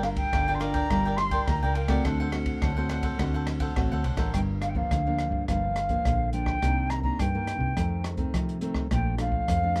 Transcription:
Already playing: G1 G3
0.03 D4 F4 A#4 F5, muted cavaquinho stroke, cross-stick, ride
0.16 G5, kick, ride
0.33 G1 D3 F4 A#4 D5 G5, kick, cross-stick, ride
0.48 D4 F4 A#4 D5 G5
0.55 C6
0.60 F4 A#4 D5 G5 A#5, cross-stick, ride
0.74 A#4 D5 G5, kick, ride
0.90 G1 G3 D4 F4 A#4 D5 G5, kick, cross-stick, ride
1.05 A#4 D5 G5
1.17 C6, muted cavaquinho stroke, cross-stick, ride
1.31 A#4 D5 G5, kick, ride
1.47 D2 D4 F4 A#4 A#5, kick, cross-stick, ride
1.63 C#2 A#4 D5 G5
1.74 F4 A#4 D5 G5, ride
1.88 A3 C4 F#4 A#4 D5 F#5 G5, kick, cross-stick, ride
2.05 D2 D3 D4 A4 C5 F#5, kick, cross-stick, ride
2.20 A4 C5 F#5
2.32 A3 C4 F#4, muted cavaquinho stroke, cross-stick, ride
2.46 kick, ride
2.62 D2 A2 D4 A4 C5 F#5, kick, cross-stick, ride
2.77 A3 C4 F#4 A4 C5 F#5
2.89 D4 A4 C5 F#5, cross-stick, ride
3.02 A4 C5 F#5, kick, ride
3.19 D2 D3 A3 C4 D4 F#4 A4 C5 F#5, kick, cross-stick, ride
3.34 A4 C5 F#5
3.47 muted cavaquinho stroke, cross-stick, ride
3.60 A4 C5 F#5, kick, ride
3.76 A1 A2 A3 C4 F#4, kick, cross-stick, ride
3.92 D2 A4 C5 F#5
4.04 C2 D4 A4 C5 F#5, ride
4.15 A1 D4 F4 A4 A#4 C5 F#5, kick, cross-stick, ride
4.34 G1 G2 G5, kick, cross-stick, closed hi-hat
4.61 F5, cross-stick, closed hi-hat
4.70 G5
4.75 F3 A#3 D4 F5, kick
4.91 D2 D3, kick, cross-stick, closed hi-hat
5.06 F3 A#3 D4
5.19 cross-stick, closed hi-hat
5.30 G2, kick
5.47 G1 G2 F3 A#3 D4 F5, kick, cross-stick, closed hi-hat
5.76 cross-stick, closed hi-hat
5.89 F3 A#3 D4, kick, closed hi-hat
6.05 A#1 D3, kick, cross-stick, closed hi-hat
6.32 F3 A#3 D4 G5, closed hi-hat
6.46 kick, cross-stick
6.62 C2 C3 D#3 A#3 D4, kick, cross-stick, closed hi-hat
6.90 A#5, cross-stick, closed hi-hat
7.03 D#3 A#3 D4 A#5, kick
7.19 G2 G5, kick, cross-stick, closed hi-hat
7.35 D#3 A#3 D4
7.47 cross-stick, closed hi-hat
7.59 C3, kick
7.76 F2 D#3 A3 C4, kick, cross-stick, closed hi-hat
8.04 cross-stick, closed hi-hat
8.17 D#3 A3 C4, kick, closed hi-hat
8.34 C3 F3, kick, cross-stick, closed hi-hat
8.49 closed hi-hat
8.61 D#3 A3 C4, closed hi-hat
8.74 kick, cross-stick
8.91 A#1 A#2 F3 A3 D4 G5, kick, cross-stick, closed hi-hat
9.18 F3 A3 D4 F5, cross-stick, closed hi-hat
9.32 kick
9.48 F2, kick, cross-stick, closed hi-hat
9.63 F3 A3 D4
9.76 cross-stick, closed hi-hat

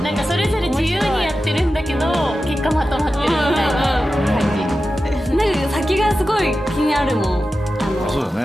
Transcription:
Already playing: D#4 G#4 C5
0.16 G#1, snare, closed hi-hat
0.30 G#2, closed hi-hat
0.45 G#1, kick, closed hi-hat
0.73 G#2, kick, closed hi-hat
0.87 closed hi-hat
1.01 G#1, snare, closed hi-hat
1.30 G#1, closed hi-hat
1.44 G#2, closed hi-hat
1.58 C#2 C#3 C#4 G#5, kick, closed hi-hat
1.86 C#2, closed hi-hat
2.00 closed hi-hat
2.14 C#2, snare, closed hi-hat
2.43 C#2, closed hi-hat
2.57 G#1, closed hi-hat
2.71 C#2, kick, closed hi-hat
2.99 G#1, kick, closed hi-hat
3.14 closed hi-hat
3.28 C#2, snare, closed hi-hat
3.56 C#2, closed hi-hat
3.70 G#1, closed hi-hat
3.84 C#2, kick, closed hi-hat
4.13 C#2, closed hi-hat
4.27 closed hi-hat
4.41 C#2, snare, closed hi-hat
4.69 C#2, snare, closed hi-hat
4.83 G#1, closed hi-hat
4.98 C#2, kick, closed hi-hat
5.26 G#1, kick, closed hi-hat
5.40 closed hi-hat
5.54 C#2, snare, closed hi-hat
5.82 C#2, closed hi-hat
5.97 G#1, closed hi-hat
6.11 G#1 C5, kick, closed hi-hat
6.39 G#1, closed hi-hat
6.53 closed hi-hat
6.67 G#1, snare, closed hi-hat
6.96 G#1, closed hi-hat
7.10 G#2, closed hi-hat
7.24 G#1, kick, closed hi-hat
7.52 G#2, kick, closed hi-hat
7.66 closed hi-hat
7.81 G#1, snare, closed hi-hat
8.09 G#1, closed hi-hat

